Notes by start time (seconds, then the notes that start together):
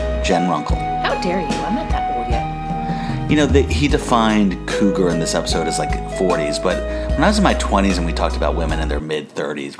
Already playing: B1 G#2 B2 D#3 G#3 B3 D#4 G#4 B4 D#5 G#5 D#6
0.11 G#3 B3 D#4 B4
0.30 G#3 B3 D#4 B4 F#5, ride
0.69 D#1 G#2 D#3 G#3 B3 G#4 B4 F#5, kick, ride
0.91 B3 G#4 B4
1.09 G#3 B3 G#4 B4 G#5, ride
1.30 E1
1.50 D#3 G#3 B3 D#4 G#4 B4, snare, ride
1.90 D#1 G#3 B3 G#4 B4 F#5, kick, ride
2.11 B3 G#4 B4
2.29 D#1 G2 D#3 A#3 D#4 G4 A#4 G5, kick, snare
2.50 D#4 G4 A#4
2.70 A#3 D#4 G4 A#4, high tom
2.89 D#4 G4 A#4, high tom
3.09 D#3 A#3 D#4 G4 A#4, mid tom
3.29 D#4 G4 A#4, mid tom
3.49 G1 A#3 D#4 G4 A#4, floor tom
3.69 floor tom
3.89 G#1 G#2 D#3 G#3 B3 D#4 B4 G#5 D#6, kick, closed hi-hat
4.10 D#4
4.29 G#3 B3 D#4 B4, closed hi-hat
4.50 G#1 D#4
4.70 G#2 D#3 G#3 B3 D#4 B4, cross-stick, closed hi-hat
4.91 D#3
5.09 G#1 G#3 B3 D#4 B4 D#5, closed hi-hat
5.29 G#3 B3 D#4 B4
5.49 G#3 F#5, kick, closed hi-hat
5.70 G#3 B3 D#4 B4
5.90 G#3 B3 D#4 B4, kick, closed hi-hat
6.11 E5, cross-stick
6.29 G#2 D#3 G#3 B3 D#4 B4, cross-stick, closed hi-hat
6.49 G#3 B3 D#4 B4
6.69 A#1 G#3 D#5, closed hi-hat
6.89 G#3 B3 D#4 B4
7.09 B1 B2 D#3 F#3 B3 D#4 B4 D#5 F#5, kick, closed hi-hat
7.30 F#4
7.48 F#3 B3 D#4 B4, closed hi-hat
7.69 F#4
7.89 B1 B2 D#3 F#3 B3 D#4 B4, cross-stick, closed hi-hat
8.10 F#4
8.29 F#3 B3 D#4 B4 B5, closed hi-hat
8.49 F#3 B3 D#4 F#4 B4
8.69 B3 G#5, kick, closed hi-hat
8.89 F#3 B3 D#4 F#4 B4